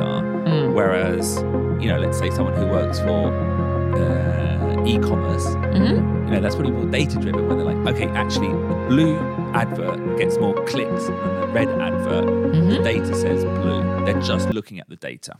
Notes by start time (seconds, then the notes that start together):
Already playing: F2 C3 G#3 F4 C5 G#5
0.00 F3
0.17 F3
0.34 F4
0.51 A#4 C5
0.68 C4
0.86 F3
1.02 F3
1.20 F4 G#4
1.37 C5
1.54 C4
1.71 F3
1.88 F3 C5
2.05 F4
2.22 C5
2.39 C4
2.56 F3 D#5
2.74 F3
2.91 F4
3.07 C5
3.24 C4 C#5
3.41 F3
3.58 F3
3.75 F4
3.93 C5
4.10 C4
4.27 F3
4.44 F3
4.61 F4 G#4
4.78 C5
4.95 C4
5.12 F3 C#5
5.29 F3
5.46 F4
5.63 C5
5.80 C4
5.90 A#4
5.97 F3 G#4
6.14 F3
6.31 F4
6.48 C5
6.65 C4
6.82 F3
6.99 F3
7.16 F4
7.33 G#4 C5
7.50 C4
7.68 F3
7.85 F3
8.01 F4 C5
8.19 C5
8.36 C4 A#4
8.53 F3
8.70 F3 C5
8.87 F4
9.04 C5
9.21 C4
9.38 F3
9.55 F3
9.72 F4
9.88 C5
10.06 F#2 F#3 A#3 A#4
10.23 F#3
10.36 F#3 C#4
10.57 C#5
10.74 C#4 C#5
10.91 F#3
11.08 F#3
11.25 F#3
11.42 C5 C#5
11.59 C#4 F#4
11.76 F#3
11.93 F#3
12.10 F#3 A#4
12.28 C#5
12.44 C#4
12.62 F#3
12.72 C5
12.78 F#3 A#4
12.95 F#3
13.13 C#5
13.30 C#4
13.46 F#3 C#5
13.64 F#3
13.81 F#3
13.98 C#5
14.14 C#4 C5
14.32 F#3